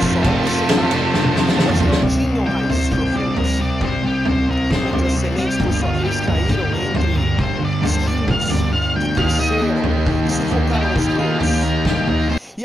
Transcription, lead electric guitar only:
0, 0, Header, 1, 2, 480
1, 0, Start_track
1, 0, Tempo, 446429
1, 264, Time_signature, 4, 2, 24, 8
1, 13310, End_track
2, 0, Start_track
2, 0, Title_t, "Lead electric guitar"
2, 0, Program_c, 0, 29
2, 247, Note_on_c, 0, 69, 121
2, 1885, Note_off_c, 0, 69, 0
2, 2651, Note_on_c, 0, 79, 104
2, 2886, Note_off_c, 0, 79, 0
2, 2908, Note_on_c, 0, 72, 85
2, 3134, Note_off_c, 0, 72, 0
2, 3147, Note_on_c, 0, 79, 88
2, 3374, Note_off_c, 0, 79, 0
2, 3408, Note_on_c, 0, 74, 86
2, 3625, Note_off_c, 0, 74, 0
2, 3638, Note_on_c, 0, 70, 78
2, 3860, Note_off_c, 0, 70, 0
2, 3887, Note_on_c, 0, 74, 78
2, 4105, Note_off_c, 0, 74, 0
2, 4138, Note_on_c, 0, 72, 79
2, 4350, Note_off_c, 0, 72, 0
2, 4367, Note_on_c, 0, 67, 80
2, 4585, Note_off_c, 0, 67, 0
2, 4599, Note_on_c, 0, 72, 74
2, 4821, Note_off_c, 0, 72, 0
2, 4846, Note_on_c, 0, 70, 82
2, 5065, Note_off_c, 0, 70, 0
2, 5071, Note_on_c, 0, 72, 93
2, 5530, Note_off_c, 0, 72, 0
2, 5794, Note_on_c, 0, 67, 106
2, 6252, Note_off_c, 0, 67, 0
2, 6257, Note_on_c, 0, 65, 79
2, 6488, Note_off_c, 0, 65, 0
2, 6492, Note_on_c, 0, 67, 85
2, 6729, Note_off_c, 0, 67, 0
2, 6749, Note_on_c, 0, 70, 94
2, 6978, Note_off_c, 0, 70, 0
2, 6995, Note_on_c, 0, 67, 106
2, 7221, Note_off_c, 0, 67, 0
2, 7230, Note_on_c, 0, 70, 92
2, 7458, Note_off_c, 0, 70, 0
2, 7490, Note_on_c, 0, 72, 80
2, 7709, Note_off_c, 0, 72, 0
2, 7713, Note_on_c, 0, 70, 87
2, 7940, Note_off_c, 0, 70, 0
2, 7959, Note_on_c, 0, 72, 94
2, 8183, Note_off_c, 0, 72, 0
2, 8223, Note_on_c, 0, 74, 83
2, 8436, Note_off_c, 0, 74, 0
2, 8452, Note_on_c, 0, 72, 83
2, 8671, Note_off_c, 0, 72, 0
2, 8683, Note_on_c, 0, 74, 90
2, 8906, Note_off_c, 0, 74, 0
2, 8930, Note_on_c, 0, 77, 86
2, 9146, Note_off_c, 0, 77, 0
2, 9150, Note_on_c, 0, 74, 85
2, 9378, Note_off_c, 0, 74, 0
2, 9383, Note_on_c, 0, 77, 81
2, 9616, Note_off_c, 0, 77, 0
2, 9635, Note_on_c, 0, 79, 91
2, 9862, Note_off_c, 0, 79, 0
2, 9864, Note_on_c, 0, 77, 99
2, 10096, Note_off_c, 0, 77, 0
2, 10100, Note_on_c, 0, 75, 102
2, 10335, Note_off_c, 0, 75, 0
2, 11540, Note_on_c, 0, 67, 111
2, 12008, Note_off_c, 0, 67, 0
2, 12030, Note_on_c, 0, 65, 79
2, 12244, Note_off_c, 0, 65, 0
2, 12248, Note_on_c, 0, 67, 89
2, 12489, Note_off_c, 0, 67, 0
2, 12497, Note_on_c, 0, 70, 94
2, 12734, Note_off_c, 0, 70, 0
2, 12754, Note_on_c, 0, 67, 103
2, 12982, Note_off_c, 0, 67, 0
2, 12986, Note_on_c, 0, 70, 93
2, 13215, Note_off_c, 0, 70, 0
2, 13219, Note_on_c, 0, 72, 82
2, 13310, Note_off_c, 0, 72, 0
2, 13310, End_track
0, 0, End_of_file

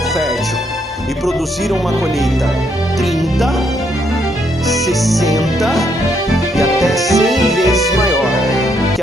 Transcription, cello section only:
0, 0, Header, 1, 2, 480
1, 0, Start_track
1, 0, Key_signature, 0, "minor"
1, 0, Tempo, 601202
1, 311, Time_signature, 2, 2, 24, 8
1, 1268, Tempo, 552995
1, 7669, End_track
2, 0, Start_track
2, 0, Title_t, "Cello section"
2, 0, Program_c, 0, 48
2, 0, Note_on_c, 0, 40, 56
2, 207, Note_off_c, 0, 40, 0
2, 310, Note_on_c, 0, 45, 51
2, 694, Note_off_c, 0, 45, 0
2, 794, Note_on_c, 0, 40, 43
2, 1170, Note_off_c, 0, 40, 0
2, 1266, Note_on_c, 0, 45, 50
2, 1672, Note_off_c, 0, 45, 0
2, 1750, Note_on_c, 0, 48, 44
2, 2151, Note_off_c, 0, 48, 0
2, 2235, Note_on_c, 0, 41, 52
2, 2636, Note_off_c, 0, 41, 0
2, 2717, Note_on_c, 0, 36, 50
2, 3115, Note_off_c, 0, 36, 0
2, 3193, Note_on_c, 0, 38, 54
2, 3591, Note_off_c, 0, 38, 0
2, 3674, Note_on_c, 0, 40, 54
2, 4070, Note_off_c, 0, 40, 0
2, 4149, Note_on_c, 0, 45, 59
2, 4544, Note_off_c, 0, 45, 0
2, 4621, Note_on_c, 0, 40, 60
2, 5017, Note_off_c, 0, 40, 0
2, 5093, Note_on_c, 0, 41, 64
2, 5163, Note_off_c, 0, 41, 0
2, 5335, Note_on_c, 0, 41, 57
2, 5405, Note_off_c, 0, 41, 0
2, 5569, Note_on_c, 0, 40, 56
2, 5639, Note_off_c, 0, 40, 0
2, 5807, Note_on_c, 0, 40, 54
2, 5876, Note_off_c, 0, 40, 0
2, 6045, Note_on_c, 0, 38, 66
2, 6114, Note_off_c, 0, 38, 0
2, 6284, Note_on_c, 0, 38, 57
2, 6354, Note_off_c, 0, 38, 0
2, 6530, Note_on_c, 0, 47, 57
2, 6599, Note_off_c, 0, 47, 0
2, 6770, Note_on_c, 0, 47, 58
2, 6840, Note_off_c, 0, 47, 0
2, 7011, Note_on_c, 0, 48, 60
2, 7465, Note_off_c, 0, 48, 0
2, 7502, Note_on_c, 0, 43, 53
2, 7669, Note_off_c, 0, 43, 0
2, 7669, End_track
0, 0, End_of_file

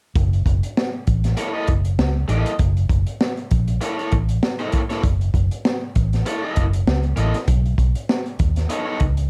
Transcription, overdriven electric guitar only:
0, 0, Header, 1, 2, 480
1, 0, Start_track
1, 0, Tempo, 610376
1, 119, Time_signature, 4, 2, 24, 8
1, 7313, End_track
2, 0, Start_track
2, 0, Title_t, "Overdriven electric guitar"
2, 0, Program_c, 0, 29
2, 1078, Note_on_c, 0, 58, 57
2, 1086, Note_on_c, 0, 64, 62
2, 1088, Note_on_c, 0, 69, 58
2, 1093, Note_on_c, 0, 73, 60
2, 1181, Note_off_c, 0, 58, 0
2, 1185, Note_off_c, 0, 64, 0
2, 1186, Note_off_c, 0, 69, 0
2, 1188, Note_off_c, 0, 73, 0
2, 1208, Note_on_c, 0, 75, 78
2, 1214, Note_on_c, 0, 69, 74
2, 1220, Note_on_c, 0, 64, 65
2, 1224, Note_on_c, 0, 58, 58
2, 1313, Note_off_c, 0, 75, 0
2, 1316, Note_off_c, 0, 69, 0
2, 1319, Note_off_c, 0, 64, 0
2, 1321, Note_off_c, 0, 58, 0
2, 1794, Note_on_c, 0, 58, 74
2, 1800, Note_on_c, 0, 64, 73
2, 1802, Note_on_c, 0, 69, 78
2, 1810, Note_on_c, 0, 75, 81
2, 1964, Note_off_c, 0, 58, 0
2, 1967, Note_off_c, 0, 64, 0
2, 1968, Note_off_c, 0, 69, 0
2, 1972, Note_off_c, 0, 75, 0
2, 2997, Note_on_c, 0, 58, 64
2, 3000, Note_on_c, 0, 64, 58
2, 3006, Note_on_c, 0, 69, 67
2, 3008, Note_on_c, 0, 73, 63
2, 3100, Note_off_c, 0, 58, 0
2, 3102, Note_off_c, 0, 64, 0
2, 3105, Note_off_c, 0, 69, 0
2, 3106, Note_off_c, 0, 73, 0
2, 3128, Note_on_c, 0, 73, 90
2, 3133, Note_on_c, 0, 69, 85
2, 3138, Note_on_c, 0, 64, 76
2, 3141, Note_on_c, 0, 58, 56
2, 3233, Note_off_c, 0, 73, 0
2, 3236, Note_off_c, 0, 69, 0
2, 3238, Note_off_c, 0, 64, 0
2, 3240, Note_off_c, 0, 58, 0
2, 3612, Note_on_c, 0, 73, 66
2, 3617, Note_on_c, 0, 69, 67
2, 3619, Note_on_c, 0, 64, 75
2, 3624, Note_on_c, 0, 58, 58
2, 3761, Note_off_c, 0, 73, 0
2, 3764, Note_off_c, 0, 69, 0
2, 3765, Note_off_c, 0, 64, 0
2, 3767, Note_off_c, 0, 58, 0
2, 3851, Note_on_c, 0, 73, 49
2, 3855, Note_on_c, 0, 69, 54
2, 3859, Note_on_c, 0, 64, 50
2, 3864, Note_on_c, 0, 58, 46
2, 3933, Note_off_c, 0, 73, 0
2, 3935, Note_off_c, 0, 69, 0
2, 3937, Note_off_c, 0, 64, 0
2, 3939, Note_off_c, 0, 58, 0
2, 4922, Note_on_c, 0, 58, 59
2, 4926, Note_on_c, 0, 64, 56
2, 4929, Note_on_c, 0, 69, 66
2, 4933, Note_on_c, 0, 73, 65
2, 5023, Note_off_c, 0, 58, 0
2, 5025, Note_off_c, 0, 64, 0
2, 5026, Note_off_c, 0, 69, 0
2, 5028, Note_off_c, 0, 73, 0
2, 5052, Note_on_c, 0, 75, 86
2, 5059, Note_on_c, 0, 69, 80
2, 5063, Note_on_c, 0, 64, 75
2, 5067, Note_on_c, 0, 58, 59
2, 5202, Note_off_c, 0, 75, 0
2, 5205, Note_off_c, 0, 69, 0
2, 5207, Note_off_c, 0, 64, 0
2, 5209, Note_off_c, 0, 58, 0
2, 5632, Note_on_c, 0, 58, 76
2, 5638, Note_on_c, 0, 64, 70
2, 5644, Note_on_c, 0, 69, 79
2, 5647, Note_on_c, 0, 75, 72
2, 5767, Note_off_c, 0, 58, 0
2, 5770, Note_off_c, 0, 64, 0
2, 5773, Note_off_c, 0, 69, 0
2, 5774, Note_off_c, 0, 75, 0
2, 6837, Note_on_c, 0, 59, 55
2, 6845, Note_on_c, 0, 63, 60
2, 6847, Note_on_c, 0, 69, 62
2, 6853, Note_on_c, 0, 73, 59
2, 6940, Note_off_c, 0, 59, 0
2, 6944, Note_off_c, 0, 63, 0
2, 6945, Note_off_c, 0, 69, 0
2, 6948, Note_off_c, 0, 73, 0
2, 6965, Note_on_c, 0, 73, 82
2, 6971, Note_on_c, 0, 69, 80
2, 6975, Note_on_c, 0, 63, 70
2, 6978, Note_on_c, 0, 59, 62
2, 7071, Note_off_c, 0, 73, 0
2, 7074, Note_off_c, 0, 69, 0
2, 7077, Note_off_c, 0, 63, 0
2, 7078, Note_off_c, 0, 59, 0
2, 7313, End_track
0, 0, End_of_file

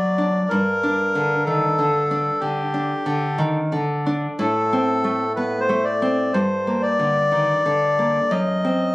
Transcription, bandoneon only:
0, 0, Header, 1, 2, 480
1, 0, Start_track
1, 0, Key_signature, -2, "minor"
1, 0, Tempo, 966184
1, 245, Time_signature, 4, 2, 24, 8
1, 1680, Tempo, 988468
1, 4381, End_track
2, 0, Start_track
2, 0, Title_t, "Bandoneon"
2, 0, Program_c, 0, 23
2, 0, Note_on_c, 0, 74, 74
2, 244, Note_on_c, 0, 70, 85
2, 245, Note_off_c, 0, 74, 0
2, 714, Note_off_c, 0, 70, 0
2, 725, Note_on_c, 0, 69, 71
2, 1193, Note_on_c, 0, 67, 68
2, 1195, Note_off_c, 0, 69, 0
2, 1679, Note_off_c, 0, 67, 0
2, 2172, Note_on_c, 0, 69, 84
2, 2624, Note_off_c, 0, 69, 0
2, 2641, Note_on_c, 0, 71, 70
2, 2757, Note_off_c, 0, 71, 0
2, 2758, Note_on_c, 0, 72, 79
2, 2875, Note_on_c, 0, 74, 73
2, 2878, Note_off_c, 0, 72, 0
2, 3113, Note_on_c, 0, 72, 71
2, 3114, Note_off_c, 0, 74, 0
2, 3350, Note_on_c, 0, 74, 94
2, 3351, Note_off_c, 0, 72, 0
2, 4072, Note_on_c, 0, 75, 91
2, 4075, Note_off_c, 0, 74, 0
2, 4381, Note_off_c, 0, 75, 0
2, 4381, End_track
0, 0, End_of_file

